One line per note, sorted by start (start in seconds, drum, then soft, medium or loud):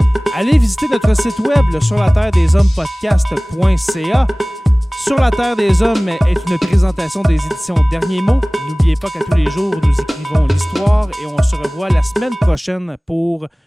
0.00 kick medium
0.00 shaker medium
0.15 cross-stick medium
0.15 shaker soft
0.26 cross-stick medium
0.26 open hi-hat medium
0.26 high agogo medium
0.26 shaker medium
0.41 shaker medium
0.52 kick loud
0.52 shaker medium
0.68 shaker medium
0.78 open hi-hat medium
0.78 high agogo medium
0.78 shaker medium
0.93 cross-stick loud
0.93 shaker medium
1.04 kick loud
1.04 low woodblock medium
1.04 shaker medium
1.18 cross-stick medium
1.18 high agogo medium
1.18 shaker medium
1.30 open hi-hat medium
1.30 shaker medium
1.45 cross-stick medium
1.45 shaker medium
1.56 kick loud
1.56 high tom medium
1.56 high agogo medium
1.56 shaker medium
1.71 shaker medium
1.81 open hi-hat medium
1.81 mid tom medium
1.81 shaker medium
1.97 mid tom medium
1.97 high agogo medium
1.97 shaker medium
2.07 kick loud
2.07 mid tom medium
2.07 low woodblock medium
2.07 shaker medium
2.22 shaker medium
2.33 floor tom loud
2.33 open hi-hat medium
2.33 high agogo medium
2.33 shaker medium
2.48 floor tom loud
2.48 shaker medium
2.59 kick loud
2.59 crash loud
2.59 shaker medium
2.75 shaker medium
2.85 open hi-hat soft
2.85 high agogo medium
2.85 shaker medium
3.00 shaker medium
3.10 kick loud
3.10 low woodblock medium
3.10 shaker medium
3.25 high agogo medium
3.25 shaker medium
3.37 cross-stick medium
3.37 open hi-hat soft
3.37 shaker medium
3.52 shaker medium
3.62 kick loud
3.62 high agogo medium
3.62 shaker medium
3.78 shaker medium
3.88 cross-stick loud
3.88 open hi-hat medium
3.88 shaker medium
4.04 high agogo medium
4.04 shaker soft
4.14 kick loud
4.14 low woodblock medium
4.14 shaker medium
4.29 cross-stick medium
4.29 shaker soft
4.40 cross-stick medium
4.40 open hi-hat medium
4.40 high agogo medium
4.40 shaker medium
4.55 shaker medium
4.66 kick loud
4.66 shaker medium
4.82 shaker medium
4.92 open hi-hat soft
4.92 high agogo medium
4.92 shaker medium
5.07 cross-stick medium
5.07 shaker medium
5.17 kick loud
5.17 low woodblock medium
5.17 shaker medium
5.32 cross-stick medium
5.32 high agogo medium
5.32 shaker medium
5.44 open hi-hat medium
5.44 shaker medium
5.59 cross-stick medium
5.59 shaker medium
5.69 kick loud
5.69 high agogo medium
5.69 shaker medium
5.85 cross-stick medium
5.85 shaker medium
5.95 snare medium
5.95 open hi-hat soft
5.95 shaker medium
6.11 high agogo medium
6.11 shaker soft
6.21 kick loud
6.21 low woodblock medium
6.21 shaker medium
6.35 cross-stick medium
6.35 shaker soft
6.47 open hi-hat medium
6.47 high agogo medium
6.47 shaker medium
6.62 snare medium
6.62 shaker medium
6.73 kick loud
6.73 shaker medium
6.88 shaker medium
6.99 open hi-hat soft
6.99 high agogo medium
6.99 shaker medium
7.14 shaker medium
7.24 kick loud
7.24 low woodblock medium
7.24 shaker medium
7.39 high agogo medium
7.39 shaker medium
7.50 cross-stick medium
7.50 open hi-hat medium
7.50 shaker medium
7.66 shaker medium
7.76 kick loud
7.76 high agogo medium
7.76 shaker medium
7.92 shaker medium
8.02 cross-stick loud
8.02 open hi-hat soft
8.02 shaker medium
8.18 high agogo medium
8.18 shaker soft
8.28 kick medium
8.28 low woodblock medium
8.28 shaker medium
8.42 cross-stick medium
8.42 shaker soft
8.54 cross-stick medium
8.54 open hi-hat medium
8.54 high agogo medium
8.54 shaker medium
8.69 shaker medium
8.80 kick loud
8.80 shaker medium
8.95 shaker medium
9.06 open hi-hat soft
9.06 high agogo medium
9.06 shaker medium
9.21 cross-stick medium
9.21 shaker medium
9.31 kick loud
9.31 low woodblock medium
9.31 shaker medium
9.46 cross-stick medium
9.46 high agogo medium
9.46 shaker medium
9.57 open hi-hat soft
9.57 shaker medium
9.72 cross-stick medium
9.72 shaker medium
9.83 kick loud
9.83 high agogo medium
9.83 shaker medium
9.99 cross-stick medium
9.99 shaker medium
10.09 snare medium
10.09 open hi-hat soft
10.09 shaker medium
10.25 high agogo medium
10.25 shaker soft
10.35 kick medium
10.35 low woodblock medium
10.35 shaker medium
10.49 cross-stick medium
10.49 snare medium
10.49 mid tom medium
10.49 shaker soft
10.61 open hi-hat medium
10.61 high agogo medium
10.61 shaker medium
10.76 snare medium
10.76 shaker medium
10.87 kick loud
10.87 shaker medium
11.02 shaker medium
11.12 open hi-hat soft
11.12 high agogo medium
11.12 shaker medium
11.28 shaker medium
11.38 kick loud
11.38 low woodblock medium
11.38 shaker medium
11.53 high agogo medium
11.53 shaker medium
11.64 cross-stick medium
11.64 open hi-hat soft
11.64 shaker medium
11.80 shaker medium
11.90 kick loud
11.90 high agogo medium
11.90 shaker medium
12.06 shaker medium
12.16 cross-stick loud
12.16 open hi-hat soft
12.16 shaker medium
12.32 high agogo medium
12.32 shaker soft
12.42 kick medium
12.42 low woodblock medium
12.42 shaker medium